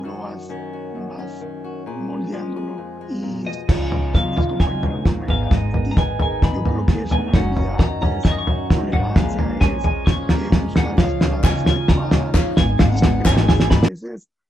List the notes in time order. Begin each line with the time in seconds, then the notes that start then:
Already playing: D#3
0.04 F#2 F#4
0.49 D#3 C#4
0.73 F#4
0.95 F#2
1.18 C#4
1.41 D#3
1.64 F#4
1.86 A#2 G#4
2.32 F3 G#3
2.56 G#4
2.78 F2
3.01 G#3
3.23 A#2
3.45 B2 D#5
3.68 C#2 C#3 F3 G#3 D#4 F4 C#5, kick, snare, floor tom, crash
3.91 C#4 D#4, floor tom
4.13 C#3 F3 D#4 F5, kick, snare, floor tom
4.37 G#3 F4 F5, floor tom
4.59 G#2 C#3 D#4 G#5, kick, snare, floor tom
4.82 B2 C#4, floor tom
5.05 D#2 A#2 F3, kick, snare, floor tom
5.27 G#1 G#2 B3 D#4 G#4 F5, floor tom
5.50 G#1 G#3 D#4 D#5, kick, snare, floor tom
5.73 D#3 B3, floor tom
5.91 A#5
5.96 G#1 B3 D#4 G#5, kick, snare, floor tom
6.19 D#3 D#4 G#4 G#5, floor tom
6.42 G#2 D#4 G#4 B5, kick, snare, floor tom
6.65 D#3 B3 D#4, floor tom
6.87 D#2 G#3 G#4, kick, snare, floor tom
7.10 G#2 B3 D#4 G#4 G#5, floor tom
7.33 F#1 F#2 F#3 C#4 D#4 F#4 F#5, kick, snare, floor tom
7.55 C#4 D#4, floor tom
7.78 F#2 D#3 D#4 A#5, kick, snare, floor tom
8.02 C#4 F#4 A#5, floor tom
8.24 F#2 D#4 C#6, kick, snare, floor tom
8.31 D#5
8.38 C#6
8.47 C#4 F#4, floor tom
8.70 A#1 D#3 F#3 D#4, kick, snare, floor tom
8.93 G#1 C#4 F#4 F#5, floor tom
9.16 A#1 A#2 G#3 C#4 G#4 F5, kick, snare, floor tom
9.39 A#3 C#4, floor tom
9.61 A#1 F3 C#4 G#5, kick, snare, floor tom
9.83 G#3 G#4 G#5, floor tom
10.06 F2 A#2 C#4 C#6, kick, snare, floor tom
10.29 A#3 G#4, snare, floor tom
10.51 F2 F3 G#3 C#4, kick, snare, floor tom
10.75 A#3 G#4 F#5, snare, floor tom
10.97 C#2 C#3 F3 G#3 C#4 D#4 F4 C#5 D#5 F5, kick, snare, floor tom
11.20 G#3 C#4 D#4 F4, snare, floor tom
11.31 C#4 D#4 F4
11.43 C#3 G#3 C#4 D#4 F4 G#5, kick, snare, clap, floor tom
11.66 F4 G#5, snare, floor tom
11.77 C#4 D#4 F4
11.88 C#3 D#4 A#5, kick, snare, floor tom
11.99 C#4 D#4 F4
12.11 G#3 C#4 D#4 F4, snare, floor tom
12.23 C#4 D#4 F4
12.33 D#2 C#3 F3 G#3 C#4 D#4 F4, kick, snare, clap, floor tom
12.56 G#1 G#2 G#3 B3 D#4 G#4 B4 D#5 G#5, snare, floor tom
12.67 G#3 B3 D#4 G#4
12.78 G#1 G#2 D#3 G#3 B3 D#4 G#4 F#5, kick, snare, floor tom
13.02 G#3 B3 D#4 G#4, snare, floor tom
13.13 G#3 B3 D#4 G#4
13.24 G#1 G#2 D#3 G#3 B3 D#4 G#4 G#5, kick, snare, clap, floor tom
13.37 snare
13.48 G#4 G#5, snare, floor tom
13.58 G#3 B3 D#4 G#4, snare
13.70 G#2 D#4 B5, kick, snare, floor tom
13.81 G#3 B3 D#4 G#4, snare